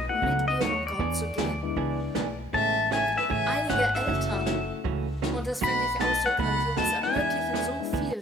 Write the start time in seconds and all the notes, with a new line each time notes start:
Already playing: D#5
0.09 A3 B3 D#4 F#4 F#5
0.22 C#2 B2 F#3 A3 D#4 F#4, brush sweep, kick
0.48 D#5
0.60 D#2 B2 F#3 A3 D#4 F#4 C#5, snare, hi-hat pedal
0.87 D5
0.99 E2 E3 B3 D4 G#4, brush sweep, kick
1.38 D2 E3 B3 D4 G#4, snare, hi-hat pedal
1.63 G#3 B3 D4 E4
1.76 C#2 E3 B3 D4 G#4, brush sweep, kick
2.15 B1 E3 B3 D4 G#4, snare, hi-hat pedal
2.53 A1 C#3 E3 G#3 A3 B3 C#4 G#4 E5 A5, brush sweep, kick
2.91 C#3 E3 A3 C#4 G#4 E5 G#5, snare, hi-hat pedal
3.17 B4 E5, snare
3.29 A1 C#3 E3 A3 C#4 G#4 E5 G#5, brush sweep, kick
3.69 G#1 C#3 E3 A3 C#4 G#4 C#5 F#5, snare, hi-hat pedal
3.94 A4 E5, snare
4.07 F#1 C#3 E3 A3 C#4 F#4, brush sweep, kick
4.32 A3 C#4 E4 F#4
4.46 C#3 E3 A3 C#4 F#4, snare, hi-hat pedal
4.84 C#2 C#3 E3 A3 C#4 F#4, brush sweep, kick
5.22 C#3 E3 A3 C#4 F#4, snare, hi-hat pedal
5.61 B1 B2 F#3 A3 D#4 F#4 F#5 B5, brush sweep, kick
6.00 B2 F#3 A3 D#4 F#4 D#5 A5, snare, hi-hat pedal
6.25 C#5 F#5, snare
6.38 C#2 B2 F#3 A3 D#4 F#4 F#5 B5, brush sweep, kick
6.77 D#2 B2 F#3 A3 D#4 F#4 D#5 A5, snare, hi-hat pedal
7.02 G#3 B3 D4 E4 E5 G#5, snare
7.16 E2 E3 B3 D4 G#4, brush sweep, kick
7.53 E3 B3 D4 G#4, snare, hi-hat pedal
7.80 G#3 B3 D4 E4
7.93 D2 E3 B3 D4 G#4, brush sweep, kick